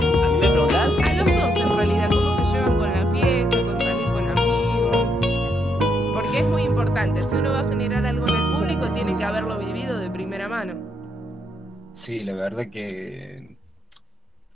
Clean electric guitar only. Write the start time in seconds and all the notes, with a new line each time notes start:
0.02 A#4
0.43 A#4
0.72 G#4
1.00 F#4
1.28 F4
1.56 G#4
2.12 G#4
3.53 A#4
3.81 C#5
4.37 A#4
4.94 A#4
5.23 C#5
5.81 B4
8.29 D#5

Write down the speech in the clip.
¿A mí me preguntás? A los dos, en realidad. ¿Cómo se llevan con la fiesta, con salir con amigos? Porque es muy importante. Si uno va a generar algo en el público, tiene que haberlo vivido de primera mano. Sí, la verdad que...